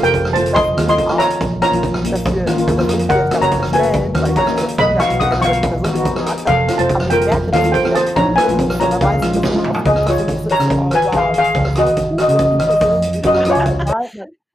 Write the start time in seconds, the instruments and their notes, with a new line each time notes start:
0.03 fingered electric bass F1, steel pan A3 C4 G4 A#4 G5, closed hi-hat
0.14 kick, closed hi-hat
0.25 cross-stick, high conga
0.33 steel pan A3 C4 C5 A5, closed hi-hat, low conga
0.37 steel pan F4
0.46 closed hi-hat
0.54 steel pan D#5 C6, kick, closed hi-hat, high conga
0.67 high conga
0.77 fingered electric bass D#2, steel pan A3 C4 F4, cross-stick, closed hi-hat
0.87 steel pan A3 C4 F4 D#5 C6, closed hi-hat
0.98 kick, closed hi-hat
1.09 steel pan A3 C4 F4, cross-stick
1.18 steel pan C#5 A#5, cross-stick, closed hi-hat, low conga
1.30 closed hi-hat
1.41 fingered electric bass A#1, kick, closed hi-hat
1.61 steel pan A#3 C#4 F4 C#5 A#5, cross-stick, closed hi-hat
1.72 fingered electric bass A#1, steel pan A#3 C#4 F4, closed hi-hat, low conga
1.83 kick, closed hi-hat
1.94 cross-stick, high conga
2.03 steel pan A#3 C#4 D#4, closed hi-hat, low conga
2.15 closed hi-hat, high conga
2.26 kick, closed hi-hat, high conga
2.37 high conga
2.45 fingered electric bass G#1, steel pan A#3 C#4 F4, cross-stick, closed hi-hat
2.56 steel pan A#3 C#4 F4, closed hi-hat
2.67 fingered electric bass D#2, steel pan C#5, kick, closed hi-hat
2.79 steel pan A#3 C#4 F4, cross-stick
2.88 fingered electric bass F2, cross-stick, closed hi-hat, low conga
2.99 closed hi-hat
3.09 fingered electric bass F#1, steel pan A#4 F#5, kick, closed hi-hat
3.31 steel pan A#3 C#4 F#4, cross-stick, closed hi-hat
3.40 fingered electric bass F#1, steel pan A#3 C#4 F#4 C#5 A#5, closed hi-hat
3.51 kick, closed hi-hat
3.62 cross-stick, high conga
3.72 steel pan A#3 C#4 F#4 B4 G#5, closed hi-hat, low conga
3.83 closed hi-hat
3.93 kick, closed hi-hat, high conga
4.05 high conga
4.15 fingered electric bass D#2, steel pan A#3 C#4 F#4, cross-stick, closed hi-hat
4.25 steel pan A#3 C#4 F#4, closed hi-hat
4.36 steel pan C#5 A#5, kick, closed hi-hat
4.47 steel pan A#3 C#4 D#4, cross-stick
4.57 cross-stick, closed hi-hat, low conga
4.68 closed hi-hat
4.78 fingered electric bass B1, steel pan D#5 B5, kick, closed hi-hat
4.99 steel pan B3 D#4 F#4 F5 C#6, cross-stick, closed hi-hat
5.10 fingered electric bass B1, steel pan B3 D#4 F#4, closed hi-hat
5.20 steel pan F#5 D#6, kick, closed hi-hat
5.32 cross-stick, high conga
5.41 steel pan B3 D#4 F4 F5 C#6, closed hi-hat, low conga
5.53 closed hi-hat
5.63 kick, closed hi-hat, high conga
5.84 fingered electric bass G#1, steel pan B3 D#4 F#4, cross-stick, closed hi-hat
5.94 steel pan B3 D#4 F#4, closed hi-hat
6.05 kick, closed hi-hat
6.16 steel pan B3 D#4 G#4, cross-stick
6.26 cross-stick, closed hi-hat
6.37 closed hi-hat
6.47 fingered electric bass F1, steel pan A4 F5, kick, closed hi-hat
6.67 steel pan A3 C4 F4, cross-stick, closed hi-hat
6.78 fingered electric bass F1, steel pan A3 C4 F4 C5 A5, closed hi-hat
6.89 kick, closed hi-hat
7.00 cross-stick, high conga
7.10 steel pan A3 C4 F4 A#4 G5, closed hi-hat, low conga
7.21 closed hi-hat
7.32 kick, closed hi-hat, high conga
7.44 high conga
7.52 fingered electric bass D#2, steel pan A3 C4 F4 A4 F5, cross-stick, closed hi-hat
7.63 steel pan A3 C4 F4, closed hi-hat
7.72 steel pan C5 G5, kick, closed hi-hat
7.84 steel pan A3 C4 F4, cross-stick
7.95 steel pan C5 A5, cross-stick, closed hi-hat, low conga
8.06 closed hi-hat
8.16 fingered electric bass A#1, steel pan C#5 A#5, kick, closed hi-hat
8.36 steel pan A#3 C#4 F4 B4 G#5, cross-stick, closed hi-hat, high conga
8.47 fingered electric bass A#1, steel pan A#3 C#4 F4, closed hi-hat, low conga
8.59 kick, closed hi-hat
8.70 cross-stick, high conga
8.80 steel pan A#3 C#4 F4 C#5 A#5, closed hi-hat, low conga
8.91 closed hi-hat
9.01 fingered electric bass C#2, steel pan G#4 F5, kick, closed hi-hat, high conga
9.12 high conga
9.21 fingered electric bass A#1, steel pan G#3 C#4 F4, cross-stick, closed hi-hat
9.33 steel pan G#3 C#4 F4, closed hi-hat
9.43 kick, snare
9.54 steel pan G#3 C#4 F4
9.64 mid tom, low conga
9.74 floor tom
9.85 fingered electric bass C#2, steel pan G#4 D#5, kick, closed hi-hat
9.96 cross-stick
10.06 steel pan F4 C#5, cross-stick, closed hi-hat
10.17 fingered electric bass G#1, closed hi-hat
10.28 kick, closed hi-hat
10.49 steel pan C#5 A#5, closed hi-hat
10.59 fingered electric bass C#3, cross-stick, closed hi-hat
10.70 kick, closed hi-hat
10.91 fingered electric bass G#1, steel pan B4, cross-stick, closed hi-hat
10.95 steel pan G#5
11.02 closed hi-hat
11.13 fingered electric bass G#1, steel pan G#4, kick, closed hi-hat
11.17 steel pan F5
11.34 closed hi-hat
11.38 steel pan G#4 F5
11.44 closed hi-hat
11.55 fingered electric bass C#2, kick, closed hi-hat
11.65 cross-stick
11.75 steel pan F#4 D#5, cross-stick, closed hi-hat
11.86 fingered electric bass G#1, closed hi-hat
11.97 kick, closed hi-hat
12.18 steel pan F#4 D#5, cross-stick, closed hi-hat
12.28 fingered electric bass C#3, steel pan D#5, closed hi-hat
12.36 steel pan D#5, kick, closed hi-hat
12.43 steel pan D#5
12.51 steel pan D#5
12.59 fingered electric bass G#1, steel pan D#5, cross-stick, closed hi-hat
12.67 steel pan D#5, closed hi-hat
12.74 steel pan D#5
12.81 fingered electric bass F2, steel pan D#5, kick, closed hi-hat
12.88 steel pan D#5
13.02 closed hi-hat
13.13 closed hi-hat
13.23 fingered electric bass F#2, steel pan F#4 D#5, kick, closed hi-hat
13.34 cross-stick
13.45 steel pan F4, cross-stick, closed hi-hat
13.50 steel pan C#5
13.55 fingered electric bass C#2, closed hi-hat
13.66 kick, closed hi-hat
13.87 steel pan C#5, closed hi-hat